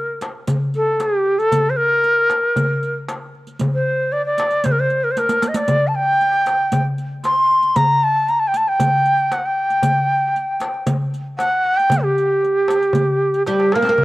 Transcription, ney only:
0, 0, Header, 1, 2, 480
1, 0, Start_track
1, 0, Tempo, 519481
1, 1404, Time_signature, 4, 2, 24, 8
1, 12973, End_track
2, 0, Start_track
2, 0, Title_t, "Ney"
2, 0, Program_c, 0, 77
2, 0, Note_on_c, 0, 70, 89
2, 151, Note_off_c, 0, 70, 0
2, 704, Note_on_c, 0, 69, 89
2, 940, Note_on_c, 0, 67, 85
2, 954, Note_off_c, 0, 69, 0
2, 1282, Note_on_c, 0, 69, 97
2, 1296, Note_off_c, 0, 67, 0
2, 1571, Note_on_c, 0, 72, 65
2, 1585, Note_off_c, 0, 69, 0
2, 1633, Note_on_c, 0, 70, 108
2, 1647, Note_off_c, 0, 72, 0
2, 2722, Note_off_c, 0, 70, 0
2, 3458, Note_on_c, 0, 72, 74
2, 3809, Note_on_c, 0, 74, 80
2, 3822, Note_off_c, 0, 72, 0
2, 3926, Note_off_c, 0, 74, 0
2, 3933, Note_on_c, 0, 74, 85
2, 4293, Note_on_c, 0, 72, 92
2, 4307, Note_off_c, 0, 74, 0
2, 4357, Note_on_c, 0, 70, 75
2, 4371, Note_off_c, 0, 72, 0
2, 4431, Note_on_c, 0, 72, 85
2, 4445, Note_off_c, 0, 70, 0
2, 4655, Note_on_c, 0, 70, 78
2, 4669, Note_off_c, 0, 72, 0
2, 4722, Note_on_c, 0, 72, 71
2, 4736, Note_off_c, 0, 70, 0
2, 4791, Note_on_c, 0, 70, 83
2, 4805, Note_off_c, 0, 72, 0
2, 5063, Note_on_c, 0, 75, 62
2, 5077, Note_off_c, 0, 70, 0
2, 5136, Note_on_c, 0, 74, 87
2, 5150, Note_off_c, 0, 75, 0
2, 5428, Note_on_c, 0, 81, 59
2, 5441, Note_off_c, 0, 74, 0
2, 5498, Note_on_c, 0, 79, 106
2, 5512, Note_off_c, 0, 81, 0
2, 6321, Note_off_c, 0, 79, 0
2, 6695, Note_on_c, 0, 84, 107
2, 7171, Note_on_c, 0, 82, 92
2, 7185, Note_off_c, 0, 84, 0
2, 7423, Note_on_c, 0, 81, 104
2, 7437, Note_off_c, 0, 82, 0
2, 7662, Note_on_c, 0, 82, 76
2, 7676, Note_off_c, 0, 81, 0
2, 7757, Note_on_c, 0, 81, 81
2, 7771, Note_off_c, 0, 82, 0
2, 7832, Note_on_c, 0, 79, 79
2, 7846, Note_off_c, 0, 81, 0
2, 7917, Note_on_c, 0, 81, 84
2, 7931, Note_off_c, 0, 79, 0
2, 7940, Note_off_c, 0, 81, 0
2, 7940, Note_on_c, 0, 81, 64
2, 8022, Note_on_c, 0, 79, 98
2, 8036, Note_off_c, 0, 81, 0
2, 8619, Note_on_c, 0, 78, 84
2, 8633, Note_off_c, 0, 79, 0
2, 8738, Note_on_c, 0, 79, 86
2, 8751, Note_off_c, 0, 78, 0
2, 10028, Note_off_c, 0, 79, 0
2, 10515, Note_on_c, 0, 78, 102
2, 10873, Note_on_c, 0, 79, 104
2, 10887, Note_off_c, 0, 78, 0
2, 11119, Note_on_c, 0, 67, 82
2, 11133, Note_off_c, 0, 79, 0
2, 12433, Note_off_c, 0, 67, 0
2, 12439, Note_on_c, 0, 67, 86
2, 12691, Note_on_c, 0, 70, 99
2, 12705, Note_off_c, 0, 67, 0
2, 12973, Note_off_c, 0, 70, 0
2, 12973, End_track
0, 0, End_of_file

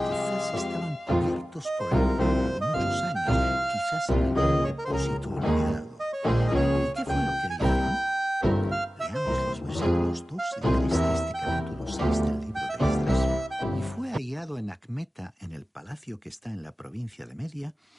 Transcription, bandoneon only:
0, 0, Header, 1, 2, 480
1, 0, Start_track
1, 0, Key_signature, -4, "minor"
1, 0, Tempo, 551471
1, 951, Time_signature, 4, 2, 24, 8
1, 2386, Tempo, 543971
1, 12481, End_track
2, 0, Start_track
2, 0, Title_t, "Bandoneon"
2, 0, Program_c, 0, 23
2, 0, Note_on_c, 0, 56, 86
2, 439, Note_off_c, 0, 56, 0
2, 1439, Note_on_c, 0, 75, 97
2, 1558, Note_off_c, 0, 75, 0
2, 1562, Note_on_c, 0, 72, 79
2, 1668, Note_off_c, 0, 72, 0
2, 1685, Note_on_c, 0, 70, 84
2, 1901, Note_off_c, 0, 70, 0
2, 1911, Note_on_c, 0, 72, 88
2, 2242, Note_off_c, 0, 72, 0
2, 2272, Note_on_c, 0, 75, 101
2, 2380, Note_off_c, 0, 75, 0
2, 2382, Note_on_c, 0, 77, 103
2, 2717, Note_off_c, 0, 77, 0
2, 2750, Note_on_c, 0, 79, 104
2, 2857, Note_on_c, 0, 77, 112
2, 2858, Note_off_c, 0, 79, 0
2, 3538, Note_off_c, 0, 77, 0
2, 3822, Note_on_c, 0, 75, 110
2, 4063, Note_off_c, 0, 75, 0
2, 4063, Note_on_c, 0, 73, 99
2, 4114, Note_off_c, 0, 73, 0
2, 4188, Note_on_c, 0, 70, 95
2, 4236, Note_off_c, 0, 70, 0
2, 4245, Note_on_c, 0, 72, 76
2, 4298, Note_off_c, 0, 72, 0
2, 4320, Note_on_c, 0, 70, 83
2, 4526, Note_off_c, 0, 70, 0
2, 5261, Note_on_c, 0, 75, 92
2, 5365, Note_off_c, 0, 75, 0
2, 5376, Note_on_c, 0, 73, 73
2, 5493, Note_off_c, 0, 73, 0
2, 5506, Note_on_c, 0, 72, 86
2, 5678, Note_on_c, 0, 75, 79
2, 5679, Note_off_c, 0, 72, 0
2, 5731, Note_off_c, 0, 75, 0
2, 5753, Note_on_c, 0, 73, 99
2, 6074, Note_off_c, 0, 73, 0
2, 6109, Note_on_c, 0, 77, 99
2, 6158, Note_off_c, 0, 77, 0
2, 6226, Note_on_c, 0, 79, 112
2, 6551, Note_off_c, 0, 79, 0
2, 6588, Note_on_c, 0, 80, 111
2, 6637, Note_off_c, 0, 80, 0
2, 6715, Note_on_c, 0, 79, 113
2, 7388, Note_off_c, 0, 79, 0
2, 7658, Note_on_c, 0, 77, 101
2, 7766, Note_off_c, 0, 77, 0
2, 7910, Note_on_c, 0, 76, 110
2, 7961, Note_off_c, 0, 76, 0
2, 8039, Note_on_c, 0, 72, 94
2, 8370, Note_off_c, 0, 72, 0
2, 9132, Note_on_c, 0, 77, 87
2, 9235, Note_off_c, 0, 77, 0
2, 9251, Note_on_c, 0, 73, 70
2, 9301, Note_off_c, 0, 73, 0
2, 9370, Note_on_c, 0, 72, 83
2, 9476, Note_off_c, 0, 72, 0
2, 9619, Note_on_c, 0, 76, 95
2, 9945, Note_off_c, 0, 76, 0
2, 9975, Note_on_c, 0, 79, 100
2, 10190, Note_off_c, 0, 79, 0
2, 11045, Note_on_c, 0, 79, 105
2, 11161, Note_off_c, 0, 79, 0
2, 11168, Note_on_c, 0, 76, 88
2, 11218, Note_off_c, 0, 76, 0
2, 11282, Note_on_c, 0, 74, 94
2, 11386, Note_off_c, 0, 74, 0
2, 11516, Note_on_c, 0, 76, 96
2, 11846, Note_off_c, 0, 76, 0
2, 11887, Note_on_c, 0, 79, 96
2, 11990, Note_off_c, 0, 79, 0
2, 12481, End_track
0, 0, End_of_file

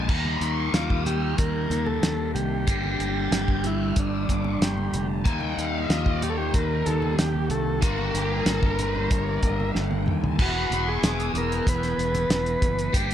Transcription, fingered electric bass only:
0, 0, Header, 1, 2, 480
1, 0, Start_track
1, 0, Tempo, 644468
1, 72, Time_signature, 4, 2, 24, 8
1, 5832, Tempo, 638298
1, 9823, End_track
2, 0, Start_track
2, 0, Title_t, "Fingered electric bass"
2, 0, Program_c, 0, 33
2, 65, Note_on_c, 0, 39, 92
2, 295, Note_off_c, 0, 39, 0
2, 303, Note_on_c, 0, 39, 87
2, 534, Note_off_c, 0, 39, 0
2, 545, Note_on_c, 0, 39, 81
2, 1002, Note_off_c, 0, 39, 0
2, 1028, Note_on_c, 0, 39, 83
2, 1257, Note_off_c, 0, 39, 0
2, 1266, Note_on_c, 0, 39, 80
2, 1496, Note_off_c, 0, 39, 0
2, 1510, Note_on_c, 0, 39, 81
2, 1738, Note_off_c, 0, 39, 0
2, 1750, Note_on_c, 0, 36, 83
2, 1978, Note_off_c, 0, 36, 0
2, 1992, Note_on_c, 0, 31, 93
2, 2220, Note_off_c, 0, 31, 0
2, 2231, Note_on_c, 0, 31, 90
2, 2459, Note_off_c, 0, 31, 0
2, 2465, Note_on_c, 0, 31, 84
2, 2923, Note_off_c, 0, 31, 0
2, 2954, Note_on_c, 0, 31, 89
2, 3181, Note_off_c, 0, 31, 0
2, 3198, Note_on_c, 0, 31, 88
2, 3423, Note_off_c, 0, 31, 0
2, 3431, Note_on_c, 0, 31, 82
2, 3659, Note_off_c, 0, 31, 0
2, 3668, Note_on_c, 0, 29, 84
2, 3914, Note_on_c, 0, 39, 98
2, 3925, Note_off_c, 0, 29, 0
2, 4141, Note_off_c, 0, 39, 0
2, 4152, Note_on_c, 0, 39, 90
2, 4380, Note_off_c, 0, 39, 0
2, 4388, Note_on_c, 0, 39, 86
2, 4844, Note_off_c, 0, 39, 0
2, 4875, Note_on_c, 0, 39, 91
2, 5101, Note_off_c, 0, 39, 0
2, 5113, Note_on_c, 0, 39, 91
2, 5340, Note_off_c, 0, 39, 0
2, 5352, Note_on_c, 0, 39, 85
2, 5579, Note_off_c, 0, 39, 0
2, 5583, Note_on_c, 0, 36, 91
2, 5814, Note_off_c, 0, 36, 0
2, 5831, Note_on_c, 0, 31, 94
2, 6060, Note_off_c, 0, 31, 0
2, 6066, Note_on_c, 0, 31, 93
2, 6298, Note_off_c, 0, 31, 0
2, 6303, Note_on_c, 0, 31, 90
2, 6764, Note_off_c, 0, 31, 0
2, 6797, Note_on_c, 0, 31, 93
2, 7024, Note_off_c, 0, 31, 0
2, 7030, Note_on_c, 0, 31, 85
2, 7261, Note_off_c, 0, 31, 0
2, 7278, Note_on_c, 0, 31, 86
2, 7505, Note_off_c, 0, 31, 0
2, 7512, Note_on_c, 0, 39, 91
2, 7742, Note_off_c, 0, 39, 0
2, 7758, Note_on_c, 0, 28, 102
2, 7951, Note_off_c, 0, 28, 0
2, 7997, Note_on_c, 0, 28, 92
2, 8190, Note_off_c, 0, 28, 0
2, 8236, Note_on_c, 0, 28, 88
2, 8430, Note_off_c, 0, 28, 0
2, 8469, Note_on_c, 0, 28, 87
2, 8665, Note_off_c, 0, 28, 0
2, 8717, Note_on_c, 0, 28, 92
2, 8910, Note_off_c, 0, 28, 0
2, 8954, Note_on_c, 0, 28, 90
2, 9148, Note_off_c, 0, 28, 0
2, 9188, Note_on_c, 0, 28, 84
2, 9384, Note_off_c, 0, 28, 0
2, 9435, Note_on_c, 0, 30, 92
2, 9628, Note_off_c, 0, 30, 0
2, 9675, Note_on_c, 0, 31, 95
2, 9823, Note_off_c, 0, 31, 0
2, 9823, End_track
0, 0, End_of_file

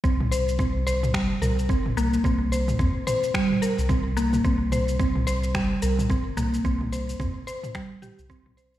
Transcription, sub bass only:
0, 0, Header, 1, 2, 480
1, 0, Start_track
1, 0, Tempo, 550459
1, 37, Time_signature, 4, 2, 24, 8
1, 7662, End_track
2, 0, Start_track
2, 0, Title_t, "Sub bass"
2, 0, Program_c, 0, 38
2, 33, Note_on_c, 0, 36, 93
2, 992, Note_on_c, 0, 31, 81
2, 1006, Note_off_c, 0, 36, 0
2, 1184, Note_off_c, 0, 31, 0
2, 1234, Note_on_c, 0, 36, 91
2, 1474, Note_on_c, 0, 31, 96
2, 1488, Note_off_c, 0, 36, 0
2, 1665, Note_off_c, 0, 31, 0
2, 1712, Note_on_c, 0, 36, 73
2, 1904, Note_off_c, 0, 36, 0
2, 1954, Note_on_c, 0, 36, 102
2, 2395, Note_off_c, 0, 36, 0
2, 2434, Note_on_c, 0, 41, 84
2, 2540, Note_off_c, 0, 41, 0
2, 3298, Note_on_c, 0, 36, 96
2, 3837, Note_off_c, 0, 36, 0
2, 3877, Note_on_c, 0, 36, 97
2, 4836, Note_on_c, 0, 31, 80
2, 4849, Note_off_c, 0, 36, 0
2, 5026, Note_off_c, 0, 31, 0
2, 5081, Note_on_c, 0, 36, 90
2, 5316, Note_on_c, 0, 31, 94
2, 5329, Note_off_c, 0, 36, 0
2, 5506, Note_off_c, 0, 31, 0
2, 5559, Note_on_c, 0, 36, 75
2, 5747, Note_off_c, 0, 36, 0
2, 5796, Note_on_c, 0, 36, 96
2, 6236, Note_off_c, 0, 36, 0
2, 6276, Note_on_c, 0, 41, 87
2, 6381, Note_off_c, 0, 41, 0
2, 7139, Note_on_c, 0, 36, 88
2, 7662, Note_off_c, 0, 36, 0
2, 7662, End_track
0, 0, End_of_file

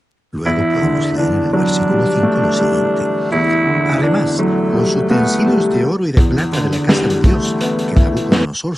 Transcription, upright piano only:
0, 0, Header, 1, 2, 480
1, 0, Start_track
1, 0, Key_signature, 1, "minor"
1, 0, Tempo, 714286
1, 308, Time_signature, 4, 2, 24, 8
1, 5681, End_track
2, 0, Start_track
2, 0, Title_t, "Upright piano"
2, 0, Program_c, 0, 0
2, 306, Note_on_c, 0, 40, 89
2, 424, Control_c, 0, 64, 127
2, 547, Note_on_c, 0, 50, 75
2, 794, Note_on_c, 0, 52, 80
2, 1030, Note_on_c, 0, 54, 85
2, 1270, Note_on_c, 0, 55, 87
2, 1498, Note_on_c, 0, 57, 86
2, 1733, Note_off_c, 0, 55, 0
2, 1743, Note_on_c, 0, 55, 89
2, 1747, Note_off_c, 0, 40, 0
2, 1988, Note_off_c, 0, 50, 0
2, 2231, Note_off_c, 0, 52, 0
2, 2234, Note_on_c, 0, 40, 94
2, 2462, Note_on_c, 0, 50, 75
2, 2469, Note_off_c, 0, 54, 0
2, 2704, Note_on_c, 0, 52, 82
2, 2943, Note_off_c, 0, 57, 0
2, 2949, Note_on_c, 0, 54, 79
2, 3170, Note_off_c, 0, 55, 0
2, 3180, Note_on_c, 0, 55, 84
2, 3430, Note_on_c, 0, 57, 88
2, 3659, Note_off_c, 0, 55, 0
2, 3669, Note_on_c, 0, 55, 86
2, 3671, Note_off_c, 0, 40, 0
2, 3905, Note_off_c, 0, 50, 0
2, 3906, Note_off_c, 0, 52, 0
2, 3909, Note_off_c, 0, 54, 0
2, 3909, Note_off_c, 0, 55, 0
2, 3909, Note_off_c, 0, 57, 0
2, 3917, Control_c, 0, 64, 0
2, 4047, Control_c, 0, 64, 127
2, 4150, Note_on_c, 0, 40, 89
2, 4385, Note_on_c, 0, 50, 80
2, 4630, Note_on_c, 0, 55, 88
2, 4875, Note_on_c, 0, 57, 86
2, 5114, Note_on_c, 0, 59, 92
2, 5346, Note_on_c, 0, 64, 86
2, 5580, Note_off_c, 0, 59, 0
2, 5589, Note_off_c, 0, 40, 0
2, 5591, Note_on_c, 0, 59, 88
2, 5681, Note_off_c, 0, 50, 0
2, 5681, Note_off_c, 0, 55, 0
2, 5681, Note_off_c, 0, 57, 0
2, 5681, Note_off_c, 0, 59, 0
2, 5681, Note_off_c, 0, 64, 0
2, 5681, End_track
0, 0, End_of_file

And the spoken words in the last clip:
Luego podemos leer en el versículo 5 lo siguiente. Además, los utensilios de oro y de plata de la casa de Dios, que Nabucodonosor